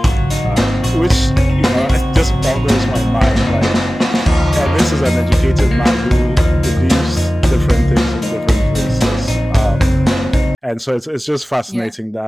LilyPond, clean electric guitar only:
\new Staff \with { instrumentName = "Clean electric guitar" } { \time 4/4 \key aes \mixolydian \tempo 4 = 114 <ges ges'>8 ees'8 c'8 ges'8 c'8 des'16 ees'16 c'8 ges'8 | <ges ges'>8 des'16 ees'16 c'8 ges'8 c'8 ees'8 c'8 ges'8 | <f ees'>8 aes16 bes16 f8 ees'8 f8 aes16 bes16 f8 ees'8 | <f ees'>8 bes8 f8 ees'8 f8 bes8 f8 ees'8 |
<ges ees'>8 c'8 ges8 ees'8 ges8 c'8 ges8 ees'8 | }